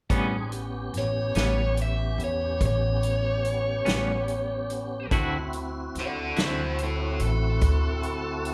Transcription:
0.10 A1 A2 G3 B3 C4 C#4 D4 G#4, kick, closed hi-hat
0.51 B3 C#4 G4, closed hi-hat
0.94 A1 C#5, snare, closed hi-hat
1.35 A1 A2 G3 B3 C#4, snare, closed hi-hat
1.77 closed hi-hat
1.82 E5
2.18 E2, closed hi-hat
2.24 C#5
2.61 A1, kick, closed hi-hat
2.65 C#5
3.03 closed hi-hat
3.45 closed hi-hat
3.85 A1 A2 G3 B3 C#4, snare, closed hi-hat
4.28 closed hi-hat
4.70 closed hi-hat
5.11 D2 D3 C4 E4 F#4, kick, closed hi-hat
5.53 closed hi-hat
5.95 D2, snare, closed hi-hat
5.99 A4 D5
6.36 D2 D3 C4 E4 F#4, snare, closed hi-hat
6.41 E4 C5
6.78 closed hi-hat
6.83 E4 A4
7.19 A1, closed hi-hat
7.25 A4
7.61 D2, kick, closed hi-hat
8.03 closed hi-hat
8.45 closed hi-hat

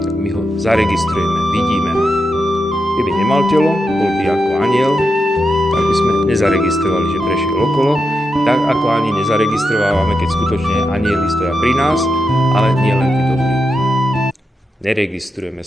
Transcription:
Already playing: E2 G3 D4 E4
0.35 G3
0.74 E2 B5
1.08 E6
1.14 G3 D6
1.57 B3
1.93 G4 E6
2.25 E6
2.32 G3 D6
2.72 G4 C6
3.10 G3 B5
3.50 A3
3.60 A5
3.87 D4 G5
4.24 G4 G5
4.61 A3 B5
4.98 G4 A5
5.35 E2 B5
5.73 G3 D6
6.11 D4
6.45 E4 E6
6.55 D6
6.60 E6
6.78 E6
6.83 G3 D6
7.15 D6
7.20 E4 C6
7.57 D3 B5
7.95 A3 A5
8.33 D4 B5
8.71 F#4 C6
9.12 A3 D6
9.50 F#4 F#6
9.91 E2 B5
10.30 G3 D6
10.46 E6
10.64 D6
10.75 B3
11.05 F#6
11.10 E4 E6
11.51 G3 D6
11.90 E4 C6
11.99 C6 D6
12.27 C3 B5
12.66 G3
12.76 A5
13.01 C4 G5
13.09 F#5
13.13 G5
13.37 E4 G5
13.76 G3 B5
14.14 E4 A5

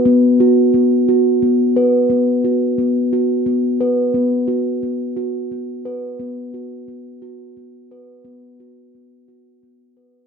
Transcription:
0.05 B3
0.40 F#4
0.74 B3
1.09 F#4
1.42 B3
1.76 B4
2.10 B3
2.44 F#4
2.78 B3
3.13 F#4
3.46 B3
3.81 B4
4.14 B3
4.48 F#4
4.83 B3
5.17 F#4
5.52 B3
5.85 B4
6.20 B3
6.54 F#4
6.88 B3
7.22 F#4
7.57 B3
7.91 B4
8.25 B3
8.60 F#4
8.95 B3
9.28 F#4
9.63 B3
9.97 B4

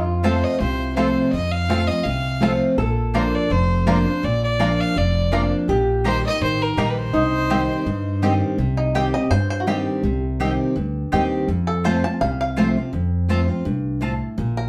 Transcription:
Already playing: F2 F4
0.23 F3 A3 C4 F4 A4 C5 A5
0.44 D#5
0.60 C2 C3 C5
0.96 F3 A3 C4 F4 A4 C5 A5
1.32 F2 D#5
1.51 F5
1.68 F3 A3 C4 F4 A4 C5 A5
1.87 C4 F4 D#5
2.04 C2 C3 F5
2.40 F3 A3 C4 F4 A4 C5 A5
2.77 A#1 A#2 A4
3.14 F3 A#3 D4 F4 A#4 C5 D5 A#5
3.35 D5
3.50 F1 F2 C5
3.86 F3 A#3 D4 F4 A#4 C5 D5 A#5
4.05 D4 F4
4.23 A#1 A#2 D5
4.44 D5
4.59 F3 A#3 D4 F4 A#4 D5 A#5
4.81 F5
4.96 F1 F2 D5
5.31 F3 A#3 D4 F4 A#4 D5 A#5
5.68 A#1 A#2 G4
6.04 D#3 G3 A#3 D#4 G4 C5 D#5 A#5
6.24 D#4 G4 D#5
6.41 A1 D#3 C5
6.62 A#4
6.77 A#1 D#3 G3 A#3 D#4 G4 D#5 A#5
6.90 B4
6.98 C5
7.13 C2 C3 D#4
7.50 D#3 G3 C4 G4 D#5 G5
7.86 G2
8.22 D#3 G3 C4 G4 D#5 G5
8.58 C2 C3
8.77 D#4
8.94 D#3 G3 C4 G4 D#5 G5
9.14 C4 G4 D#5
9.30 G2 C5
9.50 C5
9.60 F#4
9.67 D#3 G3 C4 G4 D#5 G5
10.03 C2 C3
10.40 D#3 G3 C4 G4 D#5 G5
10.76 D2 G2
11.12 D#2 D#3 G3 C4 G4 D#5 G5
11.48 F2
11.67 A4
11.84 F3 A3 C4 F4 C5 A5
12.04 C4 F4 A5
12.21 C2 C3 F5
12.41 F5
12.57 F3 A3 C4 F4 C5 A5
12.77 C4 F4
12.93 F2
13.29 F3 A3 C4 F4 C5 A5
13.48 C4 F4
13.65 C2 G2
14.01 A2 C4 F4 C5 A5
14.38 A#1 A#2
14.57 A#4

